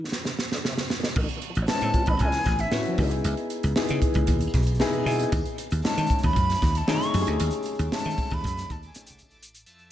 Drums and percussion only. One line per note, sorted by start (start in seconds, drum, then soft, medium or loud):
0.12 snare medium
0.25 snare medium
0.39 snare medium
0.52 snare medium
0.65 snare medium
0.78 snare medium
0.90 snare medium
1.03 snare medium
1.16 kick loud
1.16 crash medium
1.29 closed hi-hat soft
1.42 closed hi-hat medium
1.55 closed hi-hat soft
1.68 snare loud
1.81 closed hi-hat medium
1.94 kick medium
1.94 closed hi-hat medium
2.06 kick medium
2.06 closed hi-hat soft
2.19 kick medium
2.19 closed hi-hat medium
2.32 snare soft
2.32 closed hi-hat soft
2.45 kick medium
2.45 snare soft
2.45 closed hi-hat medium
2.59 closed hi-hat medium
2.72 snare loud
2.85 closed hi-hat soft
2.98 kick medium
2.98 open hi-hat medium
3.11 closed hi-hat medium
3.24 closed hi-hat medium
3.37 closed hi-hat soft
3.50 closed hi-hat medium
3.63 closed hi-hat soft
3.76 snare loud
3.89 closed hi-hat medium
4.02 kick medium
4.02 closed hi-hat medium
4.14 kick medium
4.14 closed hi-hat soft
4.27 kick medium
4.27 closed hi-hat medium
4.41 closed hi-hat medium
4.54 kick medium
4.54 snare soft
4.54 closed hi-hat medium
4.67 closed hi-hat medium
4.80 snare loud
4.93 closed hi-hat soft
5.06 open hi-hat medium
5.19 closed hi-hat medium
5.32 kick loud
5.32 closed hi-hat medium
5.46 closed hi-hat soft
5.58 closed hi-hat medium
5.72 closed hi-hat medium
5.85 snare loud
5.98 closed hi-hat medium
6.10 kick medium
6.10 closed hi-hat medium
6.23 kick medium
6.23 closed hi-hat soft
6.36 kick medium
6.36 closed hi-hat medium
6.50 snare soft
6.50 closed hi-hat medium
6.62 kick medium
6.62 snare soft
6.62 closed hi-hat medium
6.75 closed hi-hat medium
6.88 snare loud
7.01 closed hi-hat soft
7.14 open hi-hat medium
7.27 closed hi-hat medium
7.40 closed hi-hat medium
7.53 closed hi-hat soft
7.66 closed hi-hat medium
7.79 closed hi-hat medium
7.92 snare loud
8.05 closed hi-hat medium
8.18 kick medium
8.18 closed hi-hat medium
8.31 kick medium
8.31 closed hi-hat soft
8.44 kick medium
8.44 closed hi-hat medium
8.57 snare soft
8.57 closed hi-hat medium
8.70 kick medium
8.70 closed hi-hat medium
8.83 closed hi-hat medium
8.96 snare loud
9.09 closed hi-hat soft
9.22 kick medium
9.22 open hi-hat medium
9.35 closed hi-hat medium